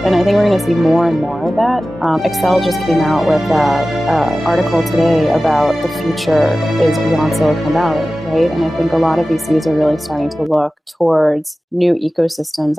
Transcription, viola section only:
X:1
M:6/8
L:1/16
Q:3/8=57
K:Gdor
V:1 name="Viola section" clef=bass
[F,C] [D,B,] [F,C] [D,B,] [F,C] [D,B,] G,2 F,2 E,2 | [D,D]12- | [D,D]12 | [E,^C]12 |
[F,E]6 G,2 F,2 E2 |]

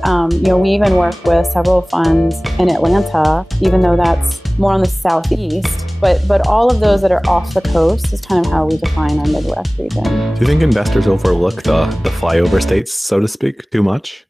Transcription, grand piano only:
X:1
M:4/4
L:1/8
Q:"Swing 16ths" 1/4=75
K:Dm
V:1 name="Grand piano"
z [FAd] z [FAd] z [FAd] z [FAd] | z [EA^c] z6 | z8 | z [EA^c] z6 |]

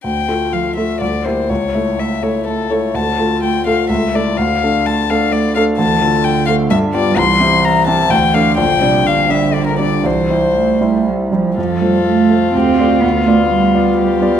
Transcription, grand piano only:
X:1
M:3/4
L:1/8
Q:1/4=126
K:Dm
V:1 name="Grand piano"
D,, [A,FA]2 [A,FA] D,, [B,EG] | ^C,, [A,EA]2 [A,EA]2 [A,EA] | D,, [A,FA]2 [A,FA] ^C,, [A,EA] | D,, [A,DA]2 [A,DA]2 [A,DA] |
[K:Gdor] D,, [A,FA]2 [A,FA] G,, [=B,FG] | C,, [CEG]2 [CEG] D,, [A,Dd] | B,,, [G,Dd]2 [G,Dd]2 [G,Dd] | C,, [G,Ec]2 [G,Ec]2 [G,Ec] |
F,, [A,Fc]2 [A,Fc] D,, [A,Fd] | D,, [=B,Fd]2 [B,Fd]2 [B,Fd] |]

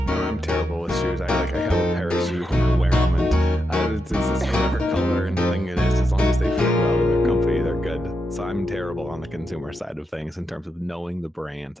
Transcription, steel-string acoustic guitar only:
X:1
M:4/4
L:1/8
Q:"Swing" 1/4=147
K:Bbm
V:1 name="Steel-string acoustic guitar"
[E,G,DEB] z [E,G,DEB] z [C,G,B,EB] z [C,G,B,EB] [B,EB] | [F,CE=A] z [F,CEA] z [=B,,^F,=A,^D^F] z [B,,F,A,DF] [A,DF] | [E,G,DEB] z [E,G,DEB] z [C,G,B,EB] z [C,G,B,EB] [B,EB] | [F,CE=A] z [F,CEA] z [=B,,^F,=A,^D^F] z [B,,F,A,DF] [A,DF] |
[B,,F,A,DFB]8- | [B,,F,A,DFB]8 |]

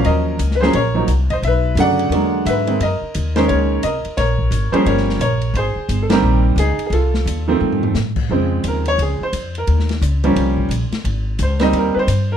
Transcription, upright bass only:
X:1
M:4/4
L:1/8
Q:"Swing" 1/4=175
K:Db
V:1 name="Upright bass" clef=bass
E,,2 D,,2 B,,,2 C,,2 | =B,,,2 ^F,,2 =E,,2 ^G,,2 | G,, z E,,2 D,,2 C,, z | B,,,2 A,,, z =G,,,2 B,,,2 |
A,,, z =G,,,2 B,,,2 D,, z | C,,2 E,,2 F,,2 =A,,2 | F,,2 E,,2 D,, z F,,2 | E,,2 D,,2 C,,2 B,,, z |
A,,,2 D,,2 E,, z =G,,2 |]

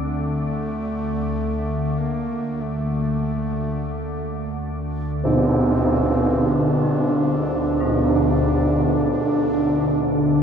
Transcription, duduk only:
X:1
M:4/4
L:1/8
Q:1/4=46
K:Cmix
V:1 name="Duduk"
A,3 B, A,3 z | C2 D2 D2 D2 |]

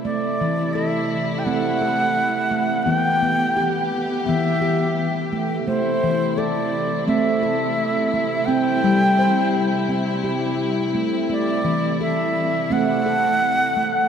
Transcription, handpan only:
X:1
M:4/4
L:1/8
Q:1/4=85
K:Ador
V:1 name="Handpan"
A,2 A2 C A2 A, | B,2 G2 B, G2 A, | A,2 A2 C A2 A, | z2 c2 C G2 A, |
A,2 A2 C A2 A, |]
V:2 name="Handpan" clef=bass
z E,3 A,4 | E, B,3 E,4 | z E,3 A,4 | C G,3 z4 |
z E,3 A,4 |]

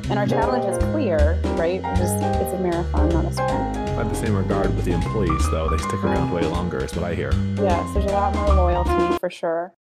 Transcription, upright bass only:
X:1
M:4/4
L:1/8
Q:"Swing" 1/4=157
K:Fdor
V:1 name="Upright bass" clef=bass
C,2 B,,2 A,,2 E,,2 | F,,2 G,,2 E,,2 D,,2 | C,,2 A,,,2 F,,,2 G,,,2 | A,,,2 C,,2 E,,2 G,,2 |
(3C, A,, F,, B,, z A,,2 G,,2 | F,,2 E,,2 D,,2 E,,2 |]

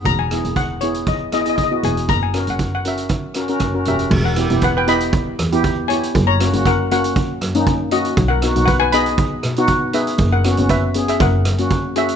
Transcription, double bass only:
X:1
M:4/4
L:1/16
Q:1/4=118
K:Elyd
V:1 name="Double bass" clef=bass
E,,,3 E,,,8- E,,,3 E,,,2 | F,,,3 F,,,8- F,,, F,,,2 E,,,2 | E,,,3 E,,,6- E,,, E,,6 | F,,,3 F,,,6- F,,, F,,6 |
B,,,3 B,,,6- B,,, B,,6 | F,,,3 F,,,4- F,,, F,,,2 F,,6 |]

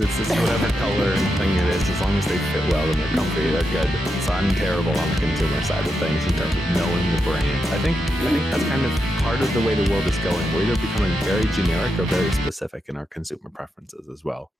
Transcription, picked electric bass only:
X:1
M:4/4
L:1/8
Q:1/4=134
K:D
V:1 name="Picked electric bass" clef=bass
=C,, A,,, G,,, C,,2 D,,3 | A,,, G,,, D,,2 ^D,, A,,,3- | A,,, =C,,2 E,, A,,, A,,, C,, D,, | A,,, G,,, D,,2 ^D,, A,,,3- |
A,,, =C,,2 E,, E,,2 ^D,,2 | A,,, G,,, D,,2 ^D,, A,,,3- | A,,, =C,,2 E,, A,,, A,,, C,, D,, |]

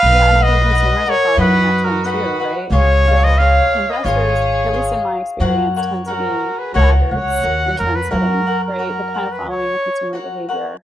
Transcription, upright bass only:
X:1
M:4/4
L:1/8
Q:"Swing" 1/4=89
K:F#
V:1 name="Upright bass" clef=bass
B,,,4 F,,4 | C,,4 G,,,4 | F,,4 C,, C,, D,, E,, | F,,4 C,, z3 |]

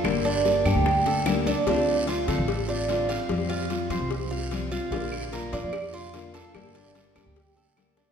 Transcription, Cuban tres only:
X:1
M:4/4
L:1/8
Q:1/4=148
K:Dm
V:1 name="Cuban tres"
A D2 G2 A2 D | D2 F A2 D2 f- | f F2 c2 f2 F | F2 B d2 F2 A- |
A D2 G2 A2 D |]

